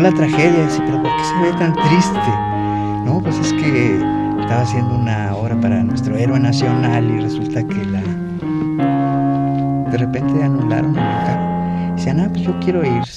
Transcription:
0.00 1.06 D#3 medium
0.33 1.04 G4 medium
0.71 2.52 D#4 soft
1.05 1.42 D#3 medium
1.05 1.76 A#4 loud
1.43 1.78 F3 medium
1.77 2.15 G3 medium
1.77 2.14 A#4 loud
2.14 4.34 G#2 medium
2.14 4.00 G#4 medium
2.52 3.25 D#4 soft
3.25 6.59 D#3 medium
3.25 3.44 C4 soft
3.44 4.38 D#4 soft
3.64 4.34 C4 soft
4.01 4.34 G#4 soft
4.38 6.56 G#2 medium
4.38 6.56 G#4 soft
5.50 5.87 A#2 soft
5.89 6.24 C3 soft
6.25 6.61 C#3 soft
6.61 7.69 D#3 medium
6.61 8.73 G4 medium
7.69 8.05 G3 soft
8.05 8.41 F3 soft
8.42 8.77 D#3 soft
8.79 9.85 C#3 medium
8.79 10.96 F4 medium
9.86 10.21 C3 soft
10.22 10.58 C#3 medium
10.59 10.95 D#3 soft
10.95 13.04 F2 medium
10.95 13.04 F3 medium
10.95 13.04 G#3 soft
10.95 12.44 C4 medium
10.95 12.82 G#4 medium
12.46 13.04 C4 soft
12.83 13.04 G#4 soft

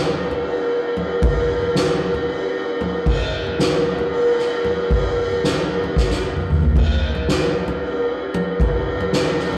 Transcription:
0.17 ride medium
0.31 high conga medium
0.31 low conga medium
0.43 ride loud
0.70 ride medium
0.96 ride medium
0.96 low conga medium
1.22 kick loud
1.22 ride loud
1.22 high conga medium
1.49 ride medium
1.62 low conga medium
1.75 snare loud
1.75 ride loud
2.02 ride medium
2.14 high conga medium
2.14 low conga medium
2.28 ride medium
2.54 ride medium
2.80 ride medium
2.80 low conga loud
3.06 kick loud
3.06 crash medium
3.06 high conga loud
3.32 ride medium
3.47 low conga medium
3.59 snare loud
3.59 ride loud
3.86 ride medium
3.99 high conga medium
3.99 low conga medium
4.12 ride loud
4.38 snare soft
4.38 ride medium
4.64 ride medium
4.64 low conga medium
4.91 kick loud
4.91 ride loud
4.91 high conga medium
4.91 low conga soft
5.17 ride medium
5.17 low conga soft
5.31 low conga medium
5.44 snare loud
5.44 ride loud
5.58 low conga soft
5.71 ride medium
5.84 high conga medium
5.84 low conga medium
5.96 kick loud
5.96 snare medium
5.96 low conga soft
6.10 snare medium
6.10 high conga medium
6.23 high conga medium
6.36 mid tom medium
6.36 high conga medium
6.50 mid tom loud
6.50 low conga medium
6.63 floor tom medium
6.63 low conga medium
6.76 kick loud
6.76 crash loud
6.76 high conga medium
7.02 ride medium
7.15 low conga medium
7.28 snare loud
7.28 ride medium
7.55 ride medium
7.68 high conga medium
7.68 low conga medium
7.81 ride medium
8.08 ride medium
8.34 ride medium
8.34 low conga loud
8.60 kick loud
8.60 ride loud
8.60 high conga loud
8.86 ride medium
9.00 low conga medium
9.13 snare loud
9.13 ride loud
9.39 snare soft
9.39 ride medium
9.53 high conga medium
9.53 low conga medium

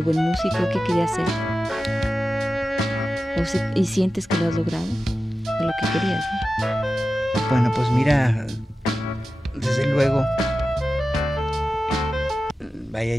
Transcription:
0.13 closed hi-hat medium
0.17 0.35 F#5 medium
0.34 kick medium
0.39 0.53 E5 medium
0.51 1.19 A2 medium
0.51 0.61 F#4 medium
0.51 0.62 A4 medium
0.51 0.72 C#5 medium
0.51 closed hi-hat medium
0.75 0.94 B4 medium
0.89 1.15 A4 medium
0.89 closed hi-hat medium
1.14 1.33 F#4 medium
1.26 1.52 A2 medium
1.26 1.46 A2 loud
1.26 1.52 G3 medium
1.26 1.52 C#4 medium
1.26 1.53 E4 medium
1.26 snare loud
1.26 closed hi-hat medium
1.31 1.66 E4 medium
1.49 1.64 A2 loud
1.65 open hi-hat medium
1.70 1.78 F#3 medium
1.70 1.78 A3 medium
1.70 3.91 C#4 medium
1.87 2.02 A2 medium
2.02 2.55 A2 loud
2.02 kick loud
2.02 closed hi-hat medium
2.40 closed hi-hat medium
2.62 muted fingered electric bass stroke soft
2.78 3.03 A2 medium
2.78 3.13 A2 loud
2.78 3.04 G3 medium
2.78 3.04 C#4 medium
2.78 3.05 E4 loud
2.78 snare loud
2.78 closed hi-hat medium
3.17 closed hi-hat medium
3.38 kick medium
3.54 4.22 A2 medium
3.54 closed hi-hat medium
3.93 closed hi-hat medium
4.30 4.55 A2 medium
4.30 4.50 A2 medium
4.30 4.56 G3 medium
4.30 4.56 C#4 medium
4.30 4.56 E4 medium
4.30 snare loud
4.30 closed hi-hat medium
4.53 4.67 A2 medium
4.69 snare soft
4.69 open hi-hat medium
4.91 5.05 A2 medium
5.06 5.59 A2 loud
5.06 kick loud
5.06 closed hi-hat medium
5.45 5.71 E5 medium
5.45 closed hi-hat medium
5.66 6.46 G5 loud
5.66 muted fingered electric bass stroke soft
5.83 6.07 A2 medium
5.83 6.16 A2 medium
5.83 6.08 G3 medium
5.83 6.08 C#4 medium
5.83 6.08 E4 medium
5.83 snare loud
5.83 closed hi-hat medium
6.21 closed hi-hat medium
6.42 6.59 A5 medium
6.42 kick medium
6.58 7.26 A2 medium
6.58 closed hi-hat medium
6.62 6.71 B4 medium
6.62 6.71 C#5 medium
6.62 6.80 E5 medium
6.83 7.39 C5 medium
6.97 closed hi-hat medium
7.34 7.53 A2 medium
7.34 7.59 A2 medium
7.34 7.59 G3 medium
7.34 7.60 C#4 medium
7.34 7.60 E4 medium
7.34 8.10 A4 medium
7.34 snare loud
7.34 closed hi-hat medium
7.55 7.71 A2 loud
7.73 open hi-hat medium
7.93 8.08 A2 medium
8.10 8.63 A2 loud
8.10 kick loud
8.10 closed hi-hat medium
8.48 closed hi-hat medium
8.70 muted fingered electric bass stroke soft
8.86 9.11 A2 medium
8.86 9.20 A2 medium
8.86 9.11 G3 medium
8.86 9.12 C#4 loud
8.86 9.12 E4 loud
8.86 snare loud
8.86 closed hi-hat medium
9.24 closed hi-hat medium
9.45 kick medium
9.62 9.96 A2 medium
9.62 closed hi-hat medium
9.66 10.06 C5 loud
10.00 10.36 A1 medium
10.00 closed hi-hat medium
10.04 10.77 E5 medium
10.38 10.73 B1 medium
10.38 10.63 A2 medium
10.38 10.64 G3 medium
10.38 10.64 C#4 medium
10.38 10.64 E4 medium
10.38 snare loud
10.38 closed hi-hat medium
10.59 kick medium
10.77 11.11 C#2 medium
10.77 11.01 C5 medium
10.77 closed hi-hat medium
11.00 11.40 D5 medium
11.14 11.67 D2 loud
11.14 11.39 D3 medium
11.14 11.39 A3 medium
11.14 11.40 C4 medium
11.14 11.40 F#4 medium
11.14 kick loud
11.14 closed hi-hat medium
11.39 12.11 A4 medium
11.53 closed hi-hat medium
11.74 muted fingered electric bass stroke soft
11.90 12.25 D2 medium
11.90 12.15 D3 medium
11.90 12.16 A3 medium
11.90 12.16 C4 medium
11.90 12.16 F#4 medium
11.90 snare loud
11.90 closed hi-hat medium
12.13 12.28 C5 loud
12.29 12.51 A4 loud
12.29 closed hi-hat medium

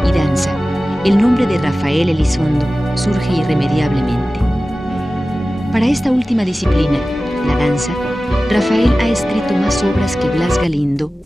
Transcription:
0.00 2.17 F#1 medium
0.00 2.17 F#2 medium
0.00 2.16 F#3 medium
0.00 2.18 F#3 medium
0.00 2.16 C#4 medium
0.00 2.17 C#4 medium
0.00 0.58 C#5 medium
0.00 2.20 F#5 medium
0.00 taiko medium
0.56 1.00 A4 medium
0.98 1.10 B4 medium
1.11 1.92 A4 medium
2.19 4.42 B1 medium
2.19 4.42 B2 medium
2.19 4.37 F#3 medium
2.19 4.37 D4 medium
2.19 3.32 D4 medium
2.19 4.37 D4 medium
2.19 6.42 F#5 soft
2.19 taiko medium
3.30 3.86 F#4 medium
3.84 4.43 G#4 medium
4.40 6.45 F#1 soft
4.40 5.22 F#2 medium
4.40 6.46 F#2 soft
4.40 6.33 A3 soft
4.40 6.41 A3 soft
4.40 6.33 C#4 soft
4.40 6.46 C#4 soft
4.40 6.10 F#4 medium
4.40 taiko medium
4.40 reverse cymbal soft
6.65 6.74 B1 medium
6.65 10.64 F#3 medium
6.65 10.64 B3 medium
6.65 7.17 D4 medium
6.65 7.18 D4 medium
6.65 10.64 F#4 medium
6.65 6.92 F#4 medium
6.65 10.64 B4 medium
6.65 6.92 B4 medium
6.65 7.22 D5 medium
6.65 6.92 D5 medium
6.65 7.18 D5 medium
6.65 10.64 F#5 medium
6.65 taiko medium
6.65 impact medium
6.94 7.02 B1 soft
6.94 7.03 B3 soft
6.94 7.02 F#4 soft
6.94 7.22 A4 medium
7.20 7.73 B3 medium
7.20 7.75 B3 medium
7.20 7.49 G#4 medium
7.20 7.75 B4 medium
7.48 7.56 B1 medium
7.48 7.74 F#4 medium
7.48 7.76 F#4 medium
7.48 7.74 D5 medium
7.48 taiko medium
7.74 7.84 B1 soft
7.74 8.56 B3 medium
7.74 8.57 B3 medium
7.74 7.85 B3 soft
7.74 7.85 F#4 soft
7.74 8.59 B4 medium
7.74 8.57 B4 medium
7.74 8.32 B4 medium
8.04 8.12 B1 soft
8.04 8.12 D4 medium
8.04 8.12 B4 soft
8.31 8.39 B1 medium
8.31 8.56 F#4 medium
8.31 8.57 D5 medium
8.31 8.58 D5 medium
8.31 taiko medium
8.58 8.67 B1 soft
8.58 8.67 B3 soft
8.58 8.86 E4 medium
8.58 8.85 E4 medium
8.58 8.67 F#4 medium
8.58 8.86 A4 medium
8.58 8.87 E5 medium
8.58 8.86 E5 medium
8.84 8.94 B1 medium
8.84 9.40 D4 medium
8.84 9.11 F#4 medium
8.84 9.13 B4 medium
8.84 9.41 D5 medium
8.84 9.40 D5 medium
8.84 9.12 D5 medium
8.84 taiko medium
9.13 9.21 B1 soft
9.13 9.22 B3 soft
9.13 9.21 F#4 medium
9.13 9.94 G#4 medium
9.39 9.68 C#4 medium
9.39 9.68 C#5 medium
9.66 9.76 B1 medium
9.66 9.94 D4 medium
9.66 9.95 D4 medium
9.66 9.93 F#4 medium
9.66 9.97 D5 medium
9.66 9.95 D5 medium
9.66 9.94 D5 medium
9.66 taiko medium
9.94 10.03 B1 medium
9.94 10.64 B3 medium
9.94 10.04 B3 soft
9.94 10.22 F#4 medium
9.94 10.04 F#4 medium
9.94 10.64 B4 medium
9.94 taiko low medium
10.21 10.30 B1 soft
10.21 10.31 D4 soft
10.21 10.49 A4 medium
10.21 10.31 B4 soft
10.48 10.57 B1 medium
10.48 10.64 F#4 medium
10.48 10.64 B4 medium
10.48 10.64 D5 medium
10.48 taiko medium

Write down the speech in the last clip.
y danza, el nombre de Rafael Elizondo surge irremediablemente. Para esta última disciplina, la danza, Rafael ha escrito más obras que Blas Galindo,